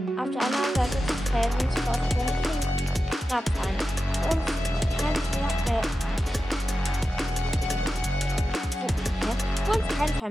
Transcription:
0.07 synth pluck F#4
0.24 synth pluck C#4
0.41 synth pluck A3, snare
0.53 snare
0.58 synth pluck F#4
0.64 snare
0.75 detuned saw bass F#1, string section F#3 C#4 G#4 F#5, kick, closed hi-hat, crash, ride, impact
0.84 snare, cabasa
0.92 kick, cross-stick, snare, closed hi-hat, ride, cabasa
1.08 snare, closed hi-hat, ride
1.18 closed hi-hat, cabasa
1.26 cross-stick, closed hi-hat, ride, cabasa
1.43 closed hi-hat, ride
1.51 ride, cabasa
1.60 wobble bass E1, kick, closed hi-hat, ride, cabasa
1.77 snare, closed hi-hat, ride
1.85 cabasa
1.93 cross-stick, closed hi-hat, ride, cabasa
2.01 snare
2.11 wobble bass E1, kick, closed hi-hat, ride
2.19 snare, cabasa
2.28 cross-stick, snare, closed hi-hat, ride, cabasa
2.36 ride
2.45 snare, closed hi-hat, ride
2.53 closed hi-hat, cabasa
2.61 wobble bass F#1, closed hi-hat, ride, cabasa
2.78 closed hi-hat, ride
2.87 cabasa
2.95 kick, closed hi-hat, ride, cabasa
3.12 snare, closed hi-hat, ride
3.21 kick, closed hi-hat, cabasa
3.29 closed hi-hat, ride, cabasa
3.37 ride
3.46 detuned saw bass F#1, string section E5, kick, closed hi-hat, ride
3.55 snare, cabasa
3.63 kick, cross-stick, snare, closed hi-hat, ride, cabasa
3.80 snare, closed hi-hat, ride
3.89 closed hi-hat, cabasa
3.97 cross-stick, closed hi-hat, ride, cabasa
4.14 closed hi-hat, ride
4.23 ride, cabasa
4.31 wobble bass E1, kick, closed hi-hat, ride, cabasa
4.48 snare, closed hi-hat, ride
4.57 cabasa
4.65 cross-stick, closed hi-hat, ride, cabasa
4.74 snare
4.82 wobble bass E1, kick, closed hi-hat, ride
4.91 snare, cabasa
4.99 cross-stick, snare, closed hi-hat, ride, cabasa
5.08 ride
5.16 snare, closed hi-hat, ride
5.24 closed hi-hat, cabasa
5.33 detuned saw bass E1, closed hi-hat, ride, cabasa
5.49 closed hi-hat, ride
5.58 cabasa
5.66 kick, closed hi-hat, ride, cabasa
5.83 snare, closed hi-hat, ride
5.92 kick, closed hi-hat, cabasa
6.01 closed hi-hat, ride, cabasa
6.09 ride
6.18 detuned saw bass F#1, string section F#5, kick, closed hi-hat, ride
6.26 snare, cabasa
6.34 kick, cross-stick, snare, closed hi-hat, ride, cabasa
6.52 snare, closed hi-hat, ride
6.60 closed hi-hat, cabasa
6.69 cross-stick, closed hi-hat, ride, cabasa
6.85 closed hi-hat, ride
6.94 ride, cabasa
7.02 wobble bass E1, kick, closed hi-hat, ride, cabasa
7.19 snare, closed hi-hat, ride
7.28 cabasa
7.36 cross-stick, closed hi-hat, ride, cabasa
7.45 snare
7.53 wobble bass E1, kick, closed hi-hat, ride
7.62 snare, cabasa
7.70 cross-stick, snare, closed hi-hat, ride, cabasa
7.78 ride
7.87 snare, closed hi-hat, ride
7.96 closed hi-hat, cabasa
8.04 wobble bass F#1, closed hi-hat, ride, cabasa
8.21 closed hi-hat, ride
8.29 cabasa
8.38 kick, closed hi-hat, ride, cabasa
8.54 snare, closed hi-hat, ride
8.63 kick, closed hi-hat, cabasa
8.72 closed hi-hat, ride, cabasa
8.81 ride
8.89 detuned saw bass F#1, string section E5, kick, closed hi-hat, ride
8.97 snare, cabasa
9.06 kick, cross-stick, snare, closed hi-hat, ride, cabasa
9.22 snare, closed hi-hat, ride
9.31 closed hi-hat, cabasa
9.39 cross-stick, closed hi-hat, ride, cabasa
9.57 closed hi-hat, ride
9.65 ride, cabasa
9.73 wobble bass E1, kick, closed hi-hat, ride, cabasa
9.90 snare, closed hi-hat, ride
9.99 cabasa
10.07 cross-stick, closed hi-hat, ride, cabasa
10.16 snare

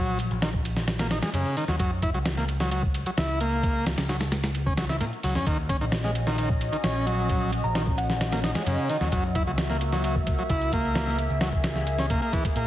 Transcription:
Already playing: picked electric bass A#1, transistor combo organ F#3
0.19 closed hi-hat, ride
0.31 picked electric bass A#1, closed hi-hat
0.42 transistor combo organ D#3, snare, closed hi-hat, ride
0.54 kick, closed hi-hat
0.65 closed hi-hat, ride
0.77 snare, closed hi-hat
0.88 snare, closed hi-hat, ride
0.99 transistor combo organ A#3, snare, ride
1.11 transistor combo organ D#4, snare, closed hi-hat, ride
1.22 transistor combo organ G#3, muted picked electric bass stroke, snare, closed hi-hat, ride
1.33 picked electric bass F#2, transistor combo organ C#3, closed hi-hat, ride
1.46 closed hi-hat
1.57 transistor combo organ D#3, closed hi-hat, open hi-hat
1.68 picked electric bass D#2, transistor combo organ F#3, snare, closed hi-hat
1.79 picked electric bass F#2, transistor combo organ F#3, kick, closed hi-hat, ride
2.02 transistor combo organ E4, kick, closed hi-hat, ride
2.14 picked electric bass C#2, transistor combo organ F#3, closed hi-hat
2.25 snare, closed hi-hat, ride
2.37 transistor combo organ A#3, snare, closed hi-hat
2.48 closed hi-hat, ride
2.60 transistor combo organ F#3, snare, closed hi-hat
2.71 transistor combo organ F#3, closed hi-hat, ride
2.83 kick
2.94 closed hi-hat, ride
3.06 transistor combo organ F#3, muted picked electric bass stroke, closed hi-hat, ride
3.17 picked electric bass C#2, transistor combo organ E4, snare, closed hi-hat, ride
3.29 closed hi-hat
3.40 transistor combo organ A#3, closed hi-hat, ride
3.52 closed hi-hat
3.63 kick, closed hi-hat, ride
3.86 snare, closed hi-hat, ride
3.98 picked electric bass C#2, snare, closed hi-hat, ride
4.09 transistor combo organ F#3, snare, closed hi-hat, ride
4.21 snare, closed hi-hat, ride
4.32 snare, closed hi-hat, ride
4.44 snare, closed hi-hat, ride
4.55 closed hi-hat, ride
4.66 transistor combo organ C#4, kick
4.77 transistor combo organ F#3, snare, closed hi-hat, ride
4.89 transistor combo organ E4, snare, closed hi-hat
5.01 picked electric bass A#2, transistor combo organ A#3, closed hi-hat, ride
5.13 closed hi-hat
5.23 picked electric bass C#2, transistor combo organ F#3, closed hi-hat, open hi-hat
5.35 picked electric bass F#2, transistor combo organ C#4, snare, closed hi-hat
5.46 picked electric bass D#2, transistor combo organ D#3, analog synth pad C#4 F#4 D#5, kick, closed hi-hat, ride
5.69 transistor combo organ C#4, kick, closed hi-hat, ride
5.81 picked electric bass A#1, transistor combo organ D#3, closed hi-hat
5.92 snare, closed hi-hat, ride
6.04 transistor combo organ G#3, snare, closed hi-hat
6.15 closed hi-hat, ride
6.27 transistor combo organ D#3, snare, closed hi-hat
6.38 transistor combo organ D#3, closed hi-hat, ride
6.50 kick
6.61 closed hi-hat, ride
6.72 transistor combo organ D#3, muted picked electric bass stroke, closed hi-hat, ride
6.84 picked electric bass A#1, transistor combo organ C#4, snare, closed hi-hat, ride
6.96 closed hi-hat
7.06 transistor combo organ F#3, closed hi-hat, ride
7.19 closed hi-hat
7.29 kick, closed hi-hat, ride
7.52 closed hi-hat, ride
7.64 picked electric bass A#1, synth bell A#5, closed hi-hat
7.75 transistor combo organ D#3, snare, closed hi-hat, ride
7.87 kick, closed hi-hat
7.98 synth bell F#5, closed hi-hat, ride
8.10 snare, closed hi-hat
8.21 snare, closed hi-hat, ride
8.32 transistor combo organ A#3, snare, ride
8.44 transistor combo organ D#4, snare, closed hi-hat, ride
8.55 transistor combo organ G#3, muted picked electric bass stroke, snare, closed hi-hat, ride
8.66 picked electric bass F#2, transistor combo organ C#3, closed hi-hat, ride
8.78 closed hi-hat
8.89 transistor combo organ D#3, closed hi-hat, open hi-hat
9.01 picked electric bass D#2, transistor combo organ F#3, snare, closed hi-hat
9.12 picked electric bass F#2, transistor combo organ F#3, analog synth pad A#3 E5, kick, closed hi-hat, ride
9.35 transistor combo organ E4, kick, closed hi-hat, ride
9.47 picked electric bass C#2, transistor combo organ F#3, closed hi-hat
9.58 snare, closed hi-hat, ride
9.70 transistor combo organ A#3, snare, closed hi-hat
9.81 closed hi-hat, ride
9.92 transistor combo organ F#3, snare, closed hi-hat
10.04 transistor combo organ F#3, closed hi-hat, ride
10.16 kick
10.27 kick, closed hi-hat, ride
10.39 transistor combo organ F#3, muted picked electric bass stroke, closed hi-hat
10.49 picked electric bass C#2, transistor combo organ E4, kick, closed hi-hat, ride
10.62 closed hi-hat
10.72 transistor combo organ A#3, kick, closed hi-hat, ride
10.84 closed hi-hat
10.95 analog synth pad G#4, snare, closed hi-hat, ride
11.07 snare, closed hi-hat
11.18 closed hi-hat, ride
11.30 picked electric bass C#2, closed hi-hat
11.41 transistor combo organ F#3, snare, closed hi-hat, ride
11.53 kick, closed hi-hat
11.64 snare, closed hi-hat, ride
11.76 snare, closed hi-hat
11.87 closed hi-hat, ride
11.99 transistor combo organ C#4, snare, closed hi-hat
12.10 transistor combo organ A#3, kick, closed hi-hat, ride
12.22 transistor combo organ A#3, closed hi-hat
12.33 transistor combo organ E3, kick, closed hi-hat, ride
12.45 kick, closed hi-hat, ride
12.56 picked electric bass A#2, transistor combo organ A#3, closed hi-hat

